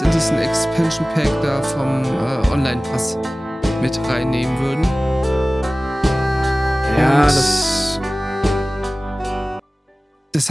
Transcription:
<<
  \new Staff \with { instrumentName = "Tenor saxophone" } { \time 6/8 \key a \minor \tempo 4. = 50 e'4 e'8 d'4 c'8 | c'4 r4. b8 | c'8 a'8 g'2 | fis'8 e'8 g'4 r8 fis'8 | }
  \new Staff \with { instrumentName = "Steel-string acoustic guitar" } { \time 6/8 \key a \minor <a, e a c' e' a'>4 <a c' e' a'>8 <a, e a c' e' a'>4 <a c' e' a'>8 | <a, e a c' e' a'>4 <a c' e' a'>8 <a, e a c' e' a'>4 <a e' a'>8 | <c e g c' e' c''>4 <g c' e' c''>8 <c e g c' e' c''>4 <g c' e' c''>8 | <g d' b'>4 <g d' g' b'>8 <g d' g' b'>4 <d' b'>8 | }
  \new Staff \with { instrumentName = "Clean electric guitar" } { \clef bass \time 6/8 \key a \minor a,8 a8 c'8 e8 a8 e8 | a,8 a8 c'8 e8 a8 e8 | c8 g8 c'8 e8 g8 e8 | g,8 b8 d'8 g8 b8 g8 | }
  \new Staff \with { instrumentName = "Upright bass" } { \clef bass \time 6/8 \key a \minor a,,4. a,,4. | e,4. a,,4. | c,4. c,4. | g,,4. g,,4. | }
  \new DrumStaff \with { instrumentName = "Drums" } \drummode { \time 6/8 <cymc bd>8 hh8 hh8 <hh bd sn>8 hh8 hh8 | <hh bd>8 hh8 hh8 <hh bd sn>8 hh8 hh8 | <hh bd>8 hh8 hh8 <hh bd sn>8 hh8 hh8 | <hh bd>8 hh8 hh8 <hh bd sn>8 hh8 hh8 | }
>>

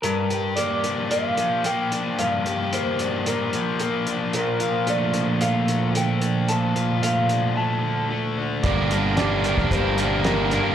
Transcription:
<<
  \new Staff \with { instrumentName = "Clean electric guitar" } { \time 4/4 \key g \minor \tempo 4 = 112 bes'4 d''4 f''4 g''4 | f''4 c''4 bes'4. r8 | bes'4 d''4 f''4 g''4 | a''4 f''4 a''4. r8 |
d''4 d''4 c''4 bes'4 | }
  \new Staff \with { instrumentName = "Overdriven electric guitar" } { \time 4/4 \key g \minor g,8 g'8 bes8 d'8 bes8 f8 bes8 d'8 | g,8 g'8 bes8 d'8 bes8 f8 bes8 d'8 | bes,8 f'8 a8 d'8 a8 d8 a8 d'8 | bes,8 f'8 a8 d'8 a8 d8 a8 d'8 |
<g, d g bes d' g'>8 <g, d g bes d' g'>8 <g, d g bes d' g'>8 <g, d g bes d' g'>8 <g, d g bes d' g'>8 <g, d g bes d' g'>8 <g, d g bes d' g'>8 <g, d g bes d' g'>8 | }
  \new Staff \with { instrumentName = "Overdriven electric guitar" } { \clef bass \time 4/4 \key g \minor r1 | r1 | <bes, f d' f'>1~ | <bes, f d' f'>1 |
<g, d g bes d' bes'>8 <g, d g bes d' bes'>8 <g, d g bes d' bes'>8 <g, d g bes d' bes'>8 <g, d g bes d' bes'>8 <g, d g bes d' bes'>8 <g, d g bes d' bes'>8 <g, d g bes d' bes'>8 | }
  \new Staff \with { instrumentName = "Fingered electric bass" } { \clef bass \time 4/4 \key g \minor r1 | r1 | r1 | r1 |
g,,4.~ g,,16 f,,16 g,,2 | }
  \new DrumStaff \with { instrumentName = "Drums" } \drummode { \time 4/4 hh8 hh8 hh8 hh8 hh8 hh8 hh8 hh8 | hh8 hh8 hh8 hh8 hh8 hh8 hh8 hh8 | hh8 hh8 hh8 hh8 hh8 hh8 hh8 hh8 | hh8 hh8 hh8 hh8 r4 r4 |
<hh bd>8 hh8 <hh sn>8 hh16 <bd sn>16 <hh bd>8 hh8 <hh sn>8 hh8 | }
>>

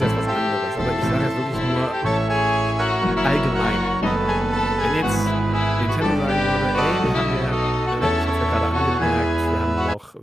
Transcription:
<<
  \new Staff \with { instrumentName = "Bandoneon" } { \time 4/4 \key a \minor \tempo 4 = 120 << { e''8 g''4 a''4. e''8. g''16 | \key a \major a''8 gis''4 fis''8. e''8. fis''8. r16 | dis''8 gis''8 a''8 gis''8 fis''8 e''8 e''8. fis''16 | a''8 g''4 fis''8. e''8. dis''8. fis''16 |
a''8 e''4 fis''8 gis''4 r8 fis''16 gis''16 | } \\ { <a' c''>8 <c'' e''>4 <c'' e''>4. <a' c''>4 | <cis'' e''>8 <cis'' e''>4 <bes' cis''>8. <ais' cis''>8. <ais' cis''>4 | <a' b'>2 b'4 <gis' b'>4 | d''8 <b' d''>4 <a' dis''>8. a'8. <fis' a'>4 |
<cis'' e''>8 <a' cis''>4. <b' e''>2 | } >> }
  \new Staff \with { instrumentName = "Violin" } { \time 4/4 \key a \minor e'8 g'4 a'4. e'8. g'16 | \key a \major a'8 gis'4 fis'8. e'8. fis'8. r16 | dis'8 gis'8 a'8 gis'8 fis'8 e'8 e'8. fis'16 | a'8 g'4 fis'8. e'8. dis'8. fis'16 |
a'8 e'4 fis'8 gis'4 r8 fis'16 gis'16 | }
  \new Staff \with { instrumentName = "String section" } { \time 4/4 \key a \minor r1 | \key a \major <a cis' e'>2 <ais e' fis'>2 | <b dis' a'>2 <b e' gis'>2 | <b d' g'>2 <b fis' a'>2 |
<cis' e' a'>2 <b e' gis'>2 | }
  \new Staff \with { instrumentName = "Grand piano" } { \clef bass \time 4/4 \key a \minor <a,, a, e a c' a'>8 r4 <e,, e, e a c' a'>8 <a,, a, e a c' a'>8 r8 <e,, e, e a c' a'>8 r8 | \key a \major <a,, a, e a cis' cis''>2 <fis, e fis ais cis' fis'>2 | <fis, dis fis a b fis'>2 <gis,, gis, e gis b gis'>2 | <g,, g, d g b g'>2 <b,, b, fis a b fis'>2 |
<e, e a cis' a'>2 <e, e gis b gis'>2 | }
  \new Staff \with { instrumentName = "Double bass" } { \clef bass \time 4/4 \key a \minor a,,8 r4 e,,8 a,,8 r8 e,,8 r8 | \key a \major a,,2 fis,,2 | fis,,2 gis,,2 | g,,2 b,,2 |
e,2 e,2 | }
>>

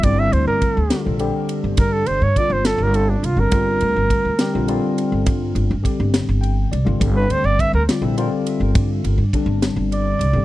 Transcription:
<<
  \new Staff \with { instrumentName = "Muted trumpet" } { \time 6/8 \key g \dorian \tempo 4. = 69 d''16 e''16 c''16 bes'4 r4 r16 | bes'16 a'16 c''16 cis''16 d''16 c''16 a'16 bes'16 a'16 d'16 f'16 bes'16~ | bes'2~ bes'16 r8. | r2. |
r16 b'16 c''16 d''16 e''16 bes'16 r4. | r2 d''4 | }
  \new Staff \with { instrumentName = "Tine electric piano" } { \time 6/8 \key g \dorian r2. | r2. | r2. | r2 g''8 d''8 |
r2. | r2. | }
  \new Staff \with { instrumentName = "Tine electric piano" } { \time 6/8 \key g \dorian <d g c' e'>4~ <d g c' e'>16 r16 <d g c' g'>16 <d g c' f'>16 <d g c' g'>4~ | <d g c' g'>8. r16 <d g c' f'>4. r16 <d g c' d'>16 | <d g c' f'>4~ <d g c' f'>16 r16 <d g c' g'>16 <d g c' f'>16 <d g c' f'>4~ | <d g c' f'>8. r16 <d g c' g'>4. r16 <d g c' f'>16 |
<d g c' g'>4~ <d g c' g'>16 r16 <d g c' f'>16 <d g c' e'>16 <d g c' f'>4~ | <d g c' f'>8. r16 <d g c' d'>4. r16 <d g c' g'>16 | }
  \new Staff \with { instrumentName = "Upright bass" } { \clef bass \time 6/8 \key g \dorian g,,8 d,16 g,,16 r16 d,16 r16 bes,,8 r8 g,,16 | g,8 g,,16 g,16 r16 g,,8 g,,8. c,16 g,,16 | g,,8 d,16 g,,16 r16 d,16 r16 bes,,8 r8 g,,16 | g,8 g,,16 g,16 r16 g,,8 g,,8. c,16 g,,16 |
g,,8 d,16 g,,16 r16 d,16 r16 bes,,8 r8 g,,16 | g,8 g,,16 g,16 r16 g,,8 g,,8. c,16 g,,16 | }
  \new DrumStaff \with { instrumentName = "Drums" } \drummode { \time 6/8 <bd cymr>8 cymr8 <bd cymr>8 <cymr sn>8 cymr8 cymr8 | <bd cymr>8 cymr8 <bd cymr>8 <cymr sn>8 cymr8 cymr8 | <bd cymr>8 cymr8 <bd cymr>8 <cymr sn>8 cymr8 cymr8 | <bd cymr>8 cymr8 <bd cymr>8 <cymr sn>8 cymr8 cymr8 |
<bd cymr>8 cymr8 <bd cymr>8 <cymr sn>8 cymr8 cymr8 | <bd cymr>8 cymr8 <bd cymr>8 <cymr sn>8 cymr8 cymr8 | }
>>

